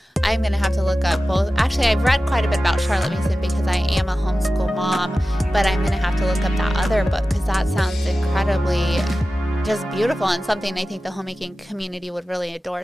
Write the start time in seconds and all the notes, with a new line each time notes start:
0.16 C#2 C#3 F3 G#3 C#4 F4 C5, kick, closed hi-hat
0.64 C#5, closed hi-hat
0.87 C#5
1.11 D#5, clap, closed hi-hat
1.36 C#2, kick
1.59 C#2, kick, closed hi-hat
1.83 closed hi-hat
2.06 C#2 C#5, kick, closed hi-hat
2.54 closed hi-hat
2.77 C5, open hi-hat
3.02 F3, clap, closed hi-hat
3.14 C#2
3.25 C#2 C#5, kick
3.50 closed hi-hat
3.73 closed hi-hat
3.97 G#1 C#3 F#3 D#4 F#4 C#5, kick, closed hi-hat
4.45 D#5, closed hi-hat
4.68 D#5
4.92 F#5, clap, closed hi-hat
5.17 G#1, kick
5.40 G#1, kick, closed hi-hat
5.64 closed hi-hat
5.87 G#1 F5, kick, closed hi-hat
6.35 closed hi-hat
6.59 D#5
6.83 clap, closed hi-hat
7.06 G#1 C#5, kick
7.31 G#1, kick, closed hi-hat
7.54 closed hi-hat
7.66 G#2
7.78 C#2 C#3 F3 G#3 C#4 F4 C#5, kick, crash
8.98 snare
9.10 snare
9.21 kick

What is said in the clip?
I'm going to have to look up both. Actually, I've read quite a bit about Charlotte Mason because I am a homeschool mom, but I'm going to have to look up that other book because that sounds incredibly just beautiful and something I think the homemaking community would really adore.